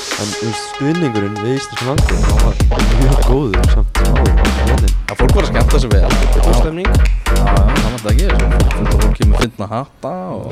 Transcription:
Already playing: supersaw synth F3 G#3 A#3, synth pluck G#4, riser
0.12 snare
0.33 synth pluck G#4
0.53 synth pluck G#4
0.74 synth pluck G#4
0.95 synth pluck G#4
1.15 synth pluck G#4
1.36 synth pluck G#4
1.57 synth pluck G#4
1.77 synth pluck G#4, snare
1.88 mid tom
1.98 wobble bass F1, kick, closed hi-hat, crash, impact
2.09 wobble bass F1, finger snap
2.29 kick, closed hi-hat
2.39 closed hi-hat
2.60 kick, closed hi-hat
2.71 wobble bass F1
2.81 snare, clap, closed hi-hat
2.92 finger snap
3.02 closed hi-hat
3.12 closed hi-hat
3.22 closed hi-hat
3.54 wobble bass G#1
3.64 kick, closed hi-hat
3.95 wobble bass G1, closed hi-hat
4.05 closed hi-hat
4.16 wobble bass C2
4.26 kick, closed hi-hat
4.46 snare, clap, closed hi-hat
4.67 closed hi-hat
4.78 kick, closed hi-hat
4.88 closed hi-hat
5.08 finger snap
5.19 wobble bass F1
5.29 wobble bass F1, kick, closed hi-hat
5.40 wobble bass F1, finger snap
5.61 kick, closed hi-hat
5.71 closed hi-hat
5.91 kick, closed hi-hat
6.02 wobble bass F1
6.12 snare, clap, closed hi-hat
6.23 finger snap
6.33 closed hi-hat
6.43 closed hi-hat
6.53 closed hi-hat
6.85 wobble bass G#1
6.95 kick, closed hi-hat
7.05 finger snap
7.26 wobble bass G1, closed hi-hat
7.36 closed hi-hat
7.47 wobble bass F1
7.57 kick, closed hi-hat
7.77 snare, clap, closed hi-hat
7.98 closed hi-hat
8.09 kick, closed hi-hat
8.19 closed hi-hat
8.30 wobble bass G#1
8.39 finger snap
8.60 wobble bass F1, kick, closed hi-hat
8.71 wobble bass F1, finger snap
8.92 kick, closed hi-hat
9.02 closed hi-hat
9.22 kick, closed hi-hat
9.33 wobble bass F1

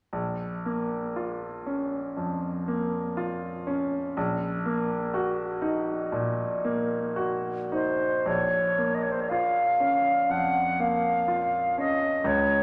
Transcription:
0.13 grand piano A#1
0.66 grand piano A#3
1.16 grand piano F4
1.67 grand piano C#4
2.17 grand piano F2
2.68 grand piano A#3
3.17 grand piano F4
3.67 grand piano C#4
4.17 grand piano A#1
4.66 grand piano A#3
5.14 grand piano F#4
5.62 grand piano D#4
6.12 grand piano A#2
6.64 grand piano A#3
7.16 grand piano F#4
7.72 grand piano D#4, flute C5
8.26 grand piano A#1, flute C#5
8.78 grand piano A#3
8.94 flute D#5
9.02 flute C#5
9.11 flute C5
9.21 flute C#5
9.29 grand piano F4, flute F5
9.80 grand piano C#4
10.29 grand piano F2, flute F#5
10.80 grand piano A#3, flute F5
11.28 grand piano F4
11.78 grand piano C#4, flute D#5
12.24 grand piano C#2, flute C#5

